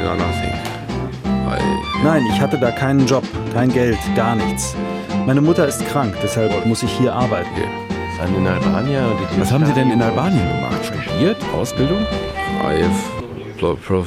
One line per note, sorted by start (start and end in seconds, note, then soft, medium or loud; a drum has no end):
0.00 0.17 G1 medium
0.00 0.19 F5 medium
0.18 0.52 F1 loud
0.18 0.30 D3 medium
0.18 0.30 F3 medium
0.18 0.30 B3 medium
0.18 0.30 D4 loud
0.18 0.30 G4 medium
0.18 0.73 F5 loud
0.18 kick soft
0.18 snare medium
0.18 hi-hat pedal medium
0.41 kick medium
0.41 snare soft
0.52 0.87 A1 loud
0.52 0.75 D3 medium
0.52 0.75 F3 medium
0.52 0.76 B3 medium
0.52 0.75 D4 medium
0.52 0.76 G4 medium
0.52 brush sweep medium
0.52 snare soft
0.88 1.10 B1 loud
0.88 1.00 D3 medium
0.88 1.00 F3 medium
0.88 1.00 B3 medium
0.88 1.00 D4 medium
0.88 1.01 G4 loud
0.88 kick soft
0.88 snare medium
0.88 hi-hat pedal soft
1.12 muted upright bass stroke soft
1.12 snare soft
1.24 1.58 C2 loud
1.24 1.46 C3 medium
1.24 1.46 G3 medium
1.24 1.46 A#3 medium
1.24 1.46 E4 medium
1.24 1.47 G4 medium
1.24 1.45 E5 medium
1.24 brush sweep soft
1.24 kick soft
1.24 snare medium
1.46 1.60 G5 medium
1.59 1.93 D2 loud
1.59 1.70 C3 medium
1.59 1.70 G3 medium
1.59 1.71 A#3 medium
1.59 1.71 E4 loud
1.59 1.71 G4 loud
1.59 1.81 A#5 loud
1.59 kick soft
1.59 snare medium
1.59 hi-hat pedal medium
1.82 1.96 D6 loud
1.82 snare soft
1.94 2.28 E2 loud
1.94 2.16 C3 medium
1.94 2.16 G3 medium
1.94 2.16 A#3 medium
1.94 2.16 E4 medium
1.94 2.17 G4 medium
1.94 2.16 C6 loud
1.94 brush sweep medium
1.94 kick soft
1.94 snare soft
2.17 2.31 A#5 loud
2.28 2.63 G2 loud
2.28 2.40 C3 medium
2.28 2.40 G3 medium
2.28 2.40 A#3 medium
2.28 2.41 E4 medium
2.28 2.41 G4 medium
2.28 2.54 G5 loud
2.28 kick soft
2.28 snare medium
2.28 hi-hat pedal medium
2.52 2.64 F#5 loud
2.52 snare soft
2.63 2.98 F2 loud
2.63 2.86 F3 medium
2.63 2.85 C4 medium
2.63 2.86 E4 medium
2.63 2.86 A4 medium
2.63 2.79 F5 medium
2.63 brush sweep medium
2.63 kick soft
2.63 snare soft
2.98 3.20 G2 medium
2.98 3.10 F3 medium
2.98 3.10 C4 medium
2.98 3.10 E4 medium
2.98 3.11 A4 medium
2.98 snare medium
2.98 hi-hat pedal medium
3.11 snare medium
3.21 muted upright bass stroke soft
3.21 snare medium
3.33 3.68 A2 loud
3.33 3.55 F3 medium
3.33 3.56 C4 medium
3.33 3.56 E4 medium
3.33 3.56 A4 medium
3.33 floor tom medium
3.46 floor tom medium
3.57 floor tom loud
3.68 4.03 E2 loud
3.68 3.80 F3 medium
3.68 3.80 C4 medium
3.68 3.81 E4 medium
3.68 3.81 A4 loud
3.68 snare medium
3.68 hi-hat pedal medium
3.92 4.42 G4 loud
3.92 kick medium
3.92 crash medium
4.03 4.38 F2 medium
4.03 4.25 F3 medium
4.03 4.26 G3 medium
4.03 4.26 C4 medium
4.03 4.26 F4 medium
4.03 4.26 A4 medium
4.03 brush sweep medium
4.03 kick soft
4.03 snare soft
4.38 4.73 C2 medium
4.38 4.51 F3 medium
4.38 4.51 G3 medium
4.38 4.51 C4 medium
4.38 4.51 F4 medium
4.38 4.62 A4 medium
4.38 4.51 A4 medium
4.38 kick soft
4.38 snare medium
4.38 hi-hat pedal medium
4.62 4.74 C5 medium
4.62 snare soft
4.74 5.08 A1 loud
4.74 4.96 F3 medium
4.74 4.97 G3 medium
4.74 4.97 C4 medium
4.74 4.97 F4 medium
4.74 4.97 A4 medium
4.74 5.07 C5 medium
4.74 brush sweep soft
4.74 kick soft
4.74 snare soft
5.09 5.30 G1 medium
5.09 5.21 F3 medium
5.09 5.21 G3 medium
5.09 5.21 C4 medium
5.09 5.21 F4 medium
5.09 5.21 A4 medium
5.09 5.42 C5 medium
5.09 kick soft
5.09 snare medium
5.09 hi-hat pedal medium
5.32 muted upright bass stroke soft
5.32 snare soft
5.44 5.78 F1 medium
5.44 5.66 F3 medium
5.44 5.67 A#3 medium
5.44 5.67 D4 medium
5.44 5.67 A4 medium
5.44 5.69 D5 loud
5.44 brush sweep medium
5.44 kick soft
5.44 snare soft
5.67 5.81 E5 medium
5.67 snare soft
5.79 6.13 A1 medium
5.79 5.91 F3 medium
5.79 5.92 A#3 medium
5.79 5.92 D4 medium
5.79 5.92 A4 medium
5.79 6.03 F5 medium
5.79 kick soft
5.79 snare medium
5.79 hi-hat pedal medium
6.02 6.13 E5 medium
6.02 snare soft
6.14 6.36 A#1 loud
6.14 6.37 F3 medium
6.14 6.37 A#3 medium
6.14 6.37 D4 medium
6.14 6.37 A4 medium
6.14 6.35 D5 loud
6.14 brush sweep soft
6.14 kick soft
6.14 snare soft
6.38 6.70 F5 medium
6.38 muted upright bass stroke soft
6.49 6.71 F2 medium
6.49 6.61 F3 medium
6.49 6.62 A#3 medium
6.49 6.62 D4 medium
6.49 6.62 A4 medium
6.49 kick soft
6.49 snare medium
6.49 hi-hat pedal medium
6.72 7.17 F4 loud
6.72 muted upright bass stroke soft
6.72 snare soft
6.84 7.19 G2 medium
6.84 7.07 D3 medium
6.84 7.07 F3 medium
6.84 7.07 A#3 medium
6.84 7.07 D4 medium
6.84 7.07 G4 medium
6.84 brush sweep soft
6.84 kick soft
6.84 snare soft
7.19 7.54 A2 medium
7.19 7.31 D3 medium
7.19 7.31 F3 medium
7.19 7.32 A#3 medium
7.19 7.32 D4 medium
7.19 7.46 G4 medium
7.19 7.32 G4 medium
7.19 kick soft
7.19 snare medium
7.19 hi-hat pedal medium
7.43 7.50 A#4 medium
7.43 snare soft
7.50 7.76 D3 medium
7.50 7.77 F3 medium
7.50 7.77 A#3 medium
7.50 7.77 D4 medium
7.50 7.77 G4 medium
7.50 7.57 A4 medium
7.54 7.89 G2 medium
7.54 7.90 A#4 medium
7.54 brush sweep medium
7.54 kick soft
7.54 snare soft
7.89 8.24 F2 medium
7.89 8.01 D3 medium
7.89 8.02 F3 medium
7.89 8.02 A#3 medium
7.89 8.02 D4 medium
7.89 8.02 G4 medium
7.89 8.23 A#4 medium
7.89 kick soft
7.89 snare medium
7.89 hi-hat pedal soft
8.13 snare soft
8.25 8.59 C2 medium
8.25 8.47 C3 medium
8.25 8.48 G3 medium
8.25 8.48 A#3 medium
8.25 8.48 E4 medium
8.25 8.48 G4 medium
8.25 8.65 C5 loud
8.25 brush sweep soft
8.25 kick soft
8.25 snare soft
8.61 8.94 D2 loud
8.61 8.72 C3 medium
8.61 8.73 G3 medium
8.61 8.73 A#3 medium
8.61 8.73 E4 medium
8.61 8.73 G4 medium
8.61 8.88 E5 loud
8.61 kick soft
8.61 snare medium
8.61 hi-hat pedal medium
8.84 8.97 D5 medium
8.84 snare soft
8.96 9.30 E2 loud
8.96 9.18 C3 medium
8.96 9.18 G3 medium
8.96 9.18 A#3 medium
8.96 9.19 E4 medium
8.96 9.19 G4 medium
8.96 9.23 C5 loud
8.96 brush sweep soft
8.96 kick soft
8.96 snare soft
9.22 9.34 E5 medium
9.31 9.65 C2 medium
9.31 9.42 C3 medium
9.31 9.43 G3 medium
9.31 9.43 A#3 medium
9.31 9.43 E4 medium
9.31 9.43 G4 medium
9.31 9.69 G5 medium
9.31 kick soft
9.31 snare medium
9.31 hi-hat pedal medium
9.54 snare soft
9.65 10.00 A#1 medium
9.65 9.88 D3 medium
9.65 9.88 F3 medium
9.65 9.88 A#3 medium
9.65 9.88 D4 medium
9.65 9.88 A4 medium
9.65 9.92 A5 medium
9.65 brush sweep soft
9.65 kick soft
9.65 snare soft
9.90 10.26 G5 loud
10.00 10.35 A1 medium
10.00 10.12 D3 medium
10.00 10.13 F3 medium
10.00 10.13 A#3 medium
10.00 10.13 D4 medium
10.00 10.13 A4 medium
10.00 kick soft
10.00 snare medium
10.00 hi-hat pedal medium
10.24 10.73 F5 loud
10.24 snare soft
10.35 10.57 C2 medium
10.35 10.58 D3 medium
10.35 10.58 F3 medium
10.35 10.58 A#3 medium
10.35 10.58 D4 medium
10.35 10.58 A4 medium
10.35 brush sweep medium
10.35 kick soft
10.35 snare medium
10.70 11.05 A#1 medium
10.70 10.82 D3 medium
10.70 10.82 F3 medium
10.70 10.82 A#3 medium
10.70 10.82 D4 medium
10.70 10.83 A4 medium
10.70 10.94 E5 medium
10.70 kick soft
10.70 snare medium
10.70 hi-hat pedal medium
10.94 11.01 E5 medium
10.94 snare soft
11.05 11.40 G1 medium
11.05 11.28 D3 medium
11.05 11.28 F3 medium
11.05 11.28 B3 medium
11.05 11.28 D4 medium
11.05 11.29 G4 medium
11.05 11.39 D5 loud
11.05 brush sweep medium
11.05 kick soft
11.05 snare soft
11.41 11.75 A1 medium
11.41 11.53 D3 medium
11.41 11.53 F3 medium
11.41 11.53 B3 medium
11.41 11.53 D4 medium
11.41 11.54 G4 medium
11.41 11.63 B4 medium
11.41 kick soft
11.41 snare medium
11.41 hi-hat pedal medium
11.64 12.30 D5 loud
11.64 snare soft
11.76 12.10 B1 loud
11.76 11.98 D3 medium
11.76 11.99 F3 medium
11.76 11.99 B3 medium
11.76 11.99 D4 medium
11.76 11.99 G4 medium
11.76 brush sweep soft
11.76 kick soft
11.76 snare soft
11.99 kick medium
12.10 12.45 D2 medium
12.10 12.23 D3 medium
12.10 12.23 F3 medium
12.10 12.23 B3 medium
12.10 12.23 D4 medium
12.10 12.23 G4 medium
12.10 snare medium
12.10 hi-hat pedal medium
12.34 12.83 G4 loud
12.34 snare soft
12.46 12.80 E2 medium
12.46 12.69 C3 medium
12.46 12.69 G3 medium
12.46 12.69 A#3 medium
12.46 12.69 E4 medium
12.46 12.69 G4 medium
12.46 brush sweep medium
12.46 kick soft
12.46 snare medium
12.81 13.16 F2 medium
12.81 12.93 C3 medium
12.81 12.93 G3 medium
12.81 12.94 A#3 medium
12.81 12.94 E4 medium
12.81 12.94 G4 medium
12.81 13.06 A4 medium
12.81 kick soft
12.81 snare medium
12.81 hi-hat pedal medium
13.04 13.20 C5 medium
13.04 snare soft
13.17 13.20 G2 medium
13.17 13.20 C3 medium
13.17 brush sweep soft
13.17 kick soft
13.17 snare soft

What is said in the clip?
No, nothing. I Nein, ich hatte da keinen Job, kein Geld, gar nichts. Meine Mutter ist krank, deshalb muss ich hier arbeiten. Was haben Sie denn in Albanien gemacht? Studiert? Ausbildung? Ich